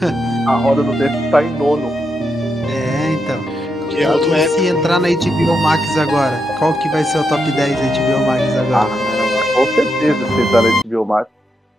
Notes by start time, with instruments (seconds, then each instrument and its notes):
0.05 grand piano D#1 D#2, violin G5
0.28 grand piano A#2
0.48 grand piano G3, violin F5
0.69 grand piano D#4, violin D#5
0.92 grand piano G4, violin F5
1.13 grand piano D#4, violin D#5
1.34 grand piano G4, violin C5
1.56 grand piano D#4, violin D5
1.76 grand piano G4, violin D#5
1.99 grand piano D#4
2.20 grand piano A#2, violin D5
2.42 grand piano G3
2.62 grand piano G1 G2, violin C5
2.84 grand piano D#3
3.04 grand piano G3
3.25 grand piano D#4
3.47 grand piano G4, violin A#4
3.67 grand piano D#4
3.88 grand piano G4
4.09 grand piano D#4
4.31 grand piano G4
4.52 grand piano D#4
4.76 grand piano D#3
5.00 grand piano G3
5.22 grand piano G#1 G#2, violin A#5
5.45 grand piano D#3
5.67 grand piano G3
5.87 grand piano D#4
6.07 grand piano C5, violin G#5
6.29 grand piano G4
6.49 grand piano C5
6.71 grand piano G4
6.92 grand piano C5, violin G5
7.12 grand piano D#4
7.33 grand piano D#3, violin F5
7.54 grand piano G3
7.74 grand piano C2, violin D#5
7.95 grand piano C3
8.17 grand piano G#3
8.38 grand piano D#4, violin D5
8.58 grand piano C5, violin C5
8.80 grand piano G#4
9.00 grand piano C5
9.22 grand piano G#4
9.42 grand piano C5
9.63 grand piano D#4
9.85 grand piano C3
10.08 grand piano G#3
10.28 grand piano G1 G2, violin C6
10.50 grand piano G3
10.72 grand piano A#3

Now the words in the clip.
A roda do tempo está em nono. É, então. Que é outro E se entrar na HBO Max agora, qual que vai ser o top 10 da HBO Max agora? Ah, com certeza, se entrar na HBO Max.